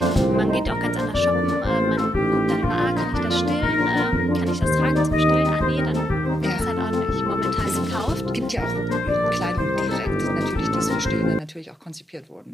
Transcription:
Already playing: F3 D4 F4 F5
0.00 F3 A3 C4
0.15 C2 C4, concert bass drum, snare
0.32 F3 A3 C4 C5
0.47 F3 A3 C4 D#4 C5
0.65 A#1 D4 A#4, concert bass drum
0.82 D3 F3 A#3 D4
0.97 D3 F3 A#3 D4 C5, snare
1.14 F2 A#3 D5, concert bass drum
1.32 D3 F3 A#3 D4
1.48 D3 F3 A#3 D4, snare
1.64 A1 C4 C5, concert bass drum
1.82 D#3 F3 C4 F4
1.98 D#3 F3 C4 F4 A4, snare
2.14 A1 D#4 G4, concert bass drum
2.30 D#3 F3 C4 F4
2.47 D#3 F3 C4 F4, snare
2.63 A#1 D4 F4, concert bass drum
2.79 D3 F3 D4 F4
2.95 D3 F3 D4 D#4 F4, snare
3.12 F2 A#3 D4, concert bass drum
3.29 D3 F3 D4 F4
3.45 D3 F3 D4 F4, snare
3.62 A#1 A#4, concert bass drum
3.79 D3 F3 D4 F4
3.95 D3 F3 D4 F4, snare
4.12 F2 D4, concert bass drum
4.29 D3 F3 D4 F4
4.45 D3 F3 D4 F4, snare
4.61 D#2 D#4 C5, concert bass drum
4.78 D#3 G3 C4 D#4
4.95 D#3 G3 C4 D#4 D5, snare
5.11 D#2 D#5, concert bass drum
5.28 D#3 G3 C4 D#4
5.43 D#3 G3 C4 D#4, snare
5.60 D#2 C4 C5, concert bass drum
5.77 D#3 G3 C4 D#4 A#4
5.93 D#3 G3 C4 D#4 A4, snare
6.10 D#2 A#3 G4, concert bass drum
6.25 D#3 G3 C4 D#4 C5
6.42 D#3 G3 C4 D#4 A#4, snare
6.59 F2 A3 A4, concert bass drum
6.76 C3 F3 C4 F4
6.92 C3 F3 C4 F4, snare
7.08 C2 A3, concert bass drum
7.25 C3 F3 C4 F4
7.41 C3 F3 C4 F4, snare
7.57 F2 D4, concert bass drum, snare
7.75 C3 F3 C4 F4
7.91 C3 F3 C4 F4
8.07 C2 C4, concert bass drum, snare
8.24 C3 F3 C4 F4
8.40 C3 F3 A3 C4 F4
8.57 A#1 D4 A#4, concert bass drum
8.73 D3 G3 A#3 D4
8.90 D3 G3 A#3 D4 C5, snare
9.07 A#1 D5, concert bass drum
9.23 D3 G3 A#3 D4
9.39 D3 G3 A#3 D4, snare
9.56 C2 C4 C5, concert bass drum
9.73 C3 G3 C4 D#4
9.89 C3 G3 C4 D#4 A4, snare
10.05 G1 D#4 G4, concert bass drum
10.23 C3 G3 C4 D#4
10.39 C3 G3 C4 D#4, snare
10.55 A1 D4 A4, concert bass drum
10.72 C3 F3 C4 F4
10.88 C3 F3 C4 F4 A#4, snare
11.04 A1 C4 C5, concert bass drum
11.21 C3 F3 C4 F4

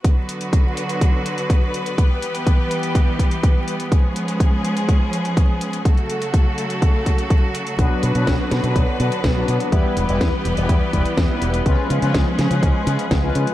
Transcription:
0.04 D3 F#3 B3 F#4 B4, kick, closed hi-hat
0.29 closed hi-hat
0.41 closed hi-hat
0.53 kick, closed hi-hat
0.77 closed hi-hat
0.89 closed hi-hat
1.01 kick, closed hi-hat
1.26 closed hi-hat
1.38 closed hi-hat
1.50 kick, closed hi-hat
1.74 closed hi-hat
1.86 closed hi-hat
1.98 E3 G3 G4, kick, closed hi-hat
2.22 closed hi-hat
2.35 closed hi-hat
2.47 kick, closed hi-hat
2.71 closed hi-hat
2.83 closed hi-hat
2.95 kick, closed hi-hat
3.19 kick, closed hi-hat
3.31 closed hi-hat
3.43 kick, closed hi-hat
3.68 closed hi-hat
3.80 closed hi-hat
3.92 F3 G#3 C#4 G#4, kick, closed hi-hat
4.16 closed hi-hat
4.28 closed hi-hat
4.40 kick, closed hi-hat
4.64 closed hi-hat
4.77 closed hi-hat
4.88 kick, closed hi-hat
5.13 closed hi-hat
5.25 closed hi-hat
5.37 kick, closed hi-hat
5.61 closed hi-hat
5.73 closed hi-hat
5.85 C#3 F#3 A3 F#4 A4, kick, closed hi-hat
5.97 closed hi-hat
6.10 closed hi-hat
6.22 closed hi-hat
6.34 kick, closed hi-hat
6.58 closed hi-hat
6.70 closed hi-hat
6.82 kick, closed hi-hat
7.06 kick, closed hi-hat
7.18 closed hi-hat
7.30 kick, closed hi-hat
7.55 closed hi-hat
7.67 closed hi-hat
7.79 B1 D3 F#3 B3 D4 B4, kick, closed hi-hat
8.03 B2, closed hi-hat
8.15 B2 F#3 B3 D4 B4, closed hi-hat
8.27 B1, kick, snare, closed hi-hat
8.51 B2, snare, closed hi-hat
8.63 B2 F#3 B3 D4 B4, closed hi-hat
8.76 B1, kick, closed hi-hat
9.00 B2 F#3 B3 D4 B4, closed hi-hat
9.12 closed hi-hat
9.24 B1, kick, snare, closed hi-hat
9.36 F#3 B3 D4 B4
9.48 B2, closed hi-hat
9.60 closed hi-hat
9.72 E2 E3 G3 B3 E4 G4 B4, kick, closed hi-hat
9.97 E1, closed hi-hat
10.08 E1 G3 B3 E4 B4, closed hi-hat
10.21 E2, kick, snare, closed hi-hat
10.45 E1, closed hi-hat
10.57 E1 G3 B3 E4 B4, closed hi-hat
10.69 E2, kick, closed hi-hat
10.93 E1 G3 B3 E4 B4, kick, closed hi-hat
11.05 closed hi-hat
11.17 E2, kick, snare, closed hi-hat
11.30 G3 B3 E4 B4
11.42 E1, closed hi-hat
11.54 closed hi-hat
11.66 C#2 F3 G#3 C#4 F4 G#4 B4, kick, closed hi-hat
11.90 C#3, closed hi-hat
12.02 C#3 G#3 C#4 F4 B4, closed hi-hat
12.14 C#2, kick, snare, closed hi-hat
12.39 C#3, snare, closed hi-hat
12.50 C#3 G#3 C#4 F4 B4, closed hi-hat
12.63 C#2, kick, closed hi-hat
12.87 C#3 G#3 C#4 F4 B4, closed hi-hat
12.99 closed hi-hat
13.11 C#2, kick, snare, closed hi-hat
13.23 G#3 C#4 F4 B4
13.35 C#3, closed hi-hat
13.47 closed hi-hat

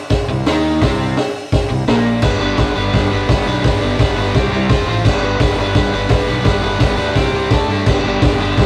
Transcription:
0.10 kick, snare, open hi-hat
0.28 C2 C3
0.46 D#2 D#3 D#4, snare, open hi-hat
0.82 C2 C3 C4, kick, snare, open hi-hat
1.17 snare, open hi-hat
1.52 kick, snare, open hi-hat
1.70 C2 C3
1.88 A#1 A#2 A#3, snare, open hi-hat
2.22 G1 G3 B3 D4 B4, kick, snare, crash
2.40 G1 G3 B3 D4 B4
2.57 G1 G3 B3 D4 B4, kick, snare, open hi-hat
2.74 G1 G3 B3 D4 B4
2.92 G2 G3 B3 D4 B4, kick, snare, open hi-hat
3.11 G1 G3 B3 D4 B4
3.28 G1 G3 B3 D4 B4, kick, snare, open hi-hat
3.46 B1 G3 B3 D4 B4
3.62 G1 G3 B3 D4 B4, kick, snare, open hi-hat
3.80 G1 G3 B3 D4 B4
3.99 G1 G3 B3 D4 B4, kick, snare, open hi-hat
4.16 G1 G3 B3 D4 B4
4.34 C2 C3 G3 C4 G4, kick, snare, open hi-hat
4.51 C2 C3 G3 C4 G4
4.69 F1 F3 C4 F4 C5, kick, snare, open hi-hat
4.87 A1 F3 C4 F4 C5
5.04 G1 G3 B3 D4 B4, kick, snare, crash
5.22 G1 G3 B3 D4 B4
5.40 G1 G3 B3 D4 B4, kick, snare, open hi-hat
5.57 G1 G3 B3 D4 B4
5.75 G2 G3 B3 D4 B4, kick, snare, open hi-hat
5.92 G1 G3 B3 D4 B4
6.09 G1 G3 B3 D4, kick, snare, open hi-hat
6.13 B4
6.26 B1 G3 B3 D4 B4
6.43 G1 G3 B3 D4 B4, kick, snare, open hi-hat
6.61 G1 G3 B3 D4 B4
6.79 G1 G3 B3 D4 B4, kick, snare, open hi-hat
6.97 D2 G3 B3 D4 B4
7.15 C2 C3 G3 C4 G4, kick, snare, open hi-hat
7.33 C2 C3 G3 C4 G4
7.50 D2 D3 A3 D4 A4, kick, snare, open hi-hat
7.68 G2 D3 A3 D4 A4
7.86 G1 G2 D3 G3 B3 D4 G4, kick, snare, crash
8.03 G1 G2 D3 G3 B3 D4
8.08 G4
8.21 G1 G2 D3 G3 B3 D4 G4, kick, snare, open hi-hat
8.38 G1 G2 D3 G3 B3 D4 G4
8.57 G2 D3 G3 B3 D4, kick, snare, open hi-hat
8.61 G4

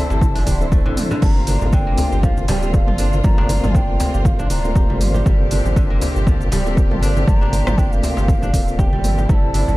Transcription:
Already playing: C3 E3 G3 C4 D4 E4 A4 C5 A5
0.10 G1 G4, djembe slap, shaker
0.21 kick, high conga, shaker
0.35 D4, open hi-hat, muted conga, low conga, shaker
0.46 D1 D4, kick, open hi-hat, high conga, djembe tone, shaker
0.61 C4 E4 A4, muted conga, shaker
0.72 A3, kick, djembe bass, shaker
0.86 G1 D3, muted conga, high conga, low conga
0.97 mid tom, open hi-hat, shaker
1.11 D3, low conga, shaker
1.22 G1 A#2 C3 G3 A3 A#3 C4 F4 A#5, kick, crash, muted conga, high conga, shaker
1.47 D4, open hi-hat, muted conga, high conga, shaker
1.62 G1, djembe tone, low conga, shaker
1.73 D3 G5, kick, muted conga, shaker
1.87 A#3
1.98 open hi-hat, djembe slap, muted conga, djembe tone, djembe bass, shaker
2.12 G1 G4, shaker
2.23 F3 F5, kick, djembe bass, shaker
2.37 muted conga, shaker
2.48 D1 G3 A5, open hi-hat, djembe slap, high conga, low conga, shaker
2.52 G5
2.62 G3 A#3 C4 F4 A4, muted conga, shaker
2.74 F5, kick, djembe tone, shaker
2.87 G1 F4, mid tom, muted conga
2.98 D4, open hi-hat, high conga, shaker
3.13 high conga, shaker
3.24 G1 F3 A3 A#3 C4 F4 A#5, kick, mid tom, muted conga, high conga, shaker
3.38 D4, djembe slap, djembe tone
3.49 open hi-hat, muted conga, high conga, shaker
3.63 G1 F4, mid tom, djembe tone, low conga, shaker
3.75 D4 G5, kick, muted conga, shaker
4.00 C4, open hi-hat, djembe slap, muted conga, djembe bass, shaker
4.14 G1 G4, shaker
4.25 F5, kick, high conga, shaker
4.39 D4, muted conga, low conga, shaker
4.50 D1 D4 A#5, open hi-hat, high conga, shaker
4.64 A3 A#3 C4 F4, muted conga, shaker
4.75 G4, kick, djembe bass, shaker
4.89 G1 G3, muted conga, high conga
5.01 mid tom, open hi-hat, shaker
5.14 G4, low conga, shaker
5.26 G1 G3 A#3 C4 G4 A4, kick, muted conga, high conga, shaker
5.51 D4, open hi-hat, muted conga, high conga, shaker
5.65 G1, djembe tone, low conga, shaker
5.76 D3, kick, muted conga, shaker
5.90 A#3
6.01 open hi-hat, muted conga, djembe slap, djembe tone, djembe bass, shaker
6.16 G1 G4, shaker
6.27 F3, kick, djembe bass, shaker
6.41 muted conga, shaker
6.52 D1 G3, open hi-hat, djembe slap, high conga, low conga, shaker
6.66 G3 A#3 C4 F4 A4, muted conga, shaker
6.77 kick, djembe tone, shaker
6.91 G1 F4, mid tom, muted conga
7.02 D4, open hi-hat, high conga, shaker
7.17 high conga, shaker
7.27 G1 F3 A#5, kick, mid tom, muted conga, high conga, shaker
7.41 D4, djembe slap, djembe tone
7.53 open hi-hat, muted conga, high conga, shaker
7.67 G1 F4, cross-stick, mid tom, djembe tone, low conga, shaker
7.78 D4 G5, kick, muted conga, shaker
7.92 F5, shaker
8.03 C4 F5, open hi-hat, muted conga, djembe slap, djembe bass, shaker
8.17 G1 G4, djembe slap, shaker
8.28 kick, high conga, shaker
8.42 D4, muted conga, low conga, shaker
8.53 D1 A#3 C4 D4 F4 A4, kick, open hi-hat, high conga, shaker
8.68 muted conga, shaker
8.78 G4 G5, kick, djembe bass, shaker
8.93 G1 G3, muted conga, high conga
9.04 A#3 C4 F4 A4, mid tom, open hi-hat, shaker
9.18 G4, low conga, shaker
9.29 G1 C3 E3 G3 A3 C4 E4 A4 A#5, kick, muted conga, high conga, shaker
9.34 A5
9.54 D4, open hi-hat, muted conga, high conga, shaker
9.68 G1, djembe tone, low conga, shaker

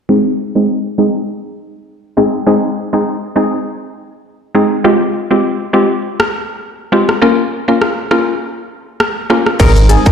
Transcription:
0.09 G#3 C4 D#4 G#4
0.55 G#3 C4 D#4 G#4
0.98 G#3 C4 D#4 G#4
2.17 G#3 C4 D#4 G#4
2.46 G#3 C4 D#4 G#4
2.93 G#3 C4 D#4 G#4
3.36 G#3 C4 D#4 G#4
4.55 G#3 C4 D#4 G#4
4.84 G#3 C4 F4 G4
5.31 G#3 C4 F4 G4
5.73 G#3 C4 F4 G4
6.20 cross-stick
6.92 G#3 C4 F4 G4
7.09 cross-stick
7.22 A#3 C#4 F4 A#4
7.68 A#3 C#4 F4 A#4
7.82 cross-stick
8.11 A#3 C#4 F4 A#4, cross-stick
9.00 cross-stick
9.30 A#3 C#4 F4 A#4, cross-stick
9.46 cross-stick
9.60 G#1 G#3 C4 D#4 G#4 A#4, kick, crash, shaker
9.76 shaker
9.89 G#4, closed hi-hat, shaker
10.06 G1 G#3 C4 D#4 G#4 A#4, kick, shaker

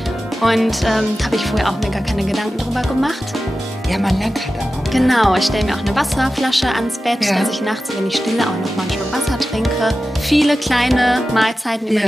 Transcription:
Already playing: F#3 A#3 C4 F4
0.06 G#1 F#3 A#3 B3 F4, kick, closed hi-hat
0.13 C4
0.19 closed hi-hat
0.32 F4, snare
0.44 G#2, closed hi-hat
0.57 D#4 F#4, closed hi-hat
0.69 C2, snare, closed hi-hat
0.82 C#2 G#3 C4 D#4 F4, kick, crash
0.95 closed hi-hat
1.07 closed hi-hat
1.20 C#3, kick, closed hi-hat
1.32 G#3 C4 D#4 F4, snare
1.45 C#2
1.57 C#3, kick, open hi-hat
1.69 closed hi-hat
1.82 C#2, kick, closed hi-hat
2.08 D#2, kick, closed hi-hat
2.21 closed hi-hat
2.34 snare
2.46 closed hi-hat
2.58 G1, closed hi-hat
2.71 snare, closed hi-hat
2.83 G#1 A#3 C4 D#4 G4, kick, closed hi-hat
2.97 closed hi-hat
3.09 closed hi-hat
3.21 G#2, closed hi-hat
3.33 A#3 C4 D#4 F4, snare
3.40 G4
3.46 G#1
3.59 G#2, open hi-hat
3.72 closed hi-hat
3.84 G2, kick, closed hi-hat
4.10 G#1, kick, closed hi-hat
4.23 closed hi-hat
4.35 F5, snare
4.48 G1
4.59 D#1 G5, closed hi-hat
4.73 E1, closed hi-hat
4.85 F1 G#3 C4 D#4 G4, kick, closed hi-hat
4.99 closed hi-hat
5.11 closed hi-hat
5.24 F2, kick, closed hi-hat
5.35 G#3 C4 D#4 G4, snare
5.49 F1, closed hi-hat
5.61 F2, kick, open hi-hat
5.74 closed hi-hat
5.86 C2, kick, closed hi-hat
6.12 C#2, kick, closed hi-hat
6.25 closed hi-hat
6.38 snare
6.61 C2 A#3 C4 D#4 G4, kick, closed hi-hat
6.75 closed hi-hat
7.37 A#3 C4 C#4 G4
7.44 D#4
7.63 C5
7.89 G4 A#4, snare
8.14 D#4 G4, snare
8.27 snare
8.38 G#2 A#3 C4 D#4 F4, snare
8.46 F#4
8.65 snare
8.78 snare
8.89 C2 A#3 D4 D#4 G4, kick, crash
9.14 A#3 D4 D#4 A#4, closed hi-hat
9.27 C3, kick, closed hi-hat
9.40 snare
9.52 C2
9.64 C3 A#3 D4 D#4 A#4, kick, open hi-hat
9.77 closed hi-hat
9.90 C2, kick, closed hi-hat
10.03 closed hi-hat
10.15 D2, kick, closed hi-hat
10.28 closed hi-hat
10.42 snare
10.54 snare, closed hi-hat
10.66 B1, closed hi-hat
10.78 snare, closed hi-hat
10.91 C2 A#3 D4 D#4 G4, kick, closed hi-hat
11.16 A#3 D4 D#4 F4, closed hi-hat
11.29 C3, closed hi-hat
11.42 snare

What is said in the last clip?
Und ähm, habe ich vorher auch mir gar keine Gedanken drüber gemacht. ja, man lernt halt dann auch. Ne? Genau, ich stelle mir auch eine Wasserflasche ans Bett, Ja. dass ich nachts, wenn ich stille, auch noch mal einen Schluck Wasser trinke. Viele kleine Mahlzeiten über Ja.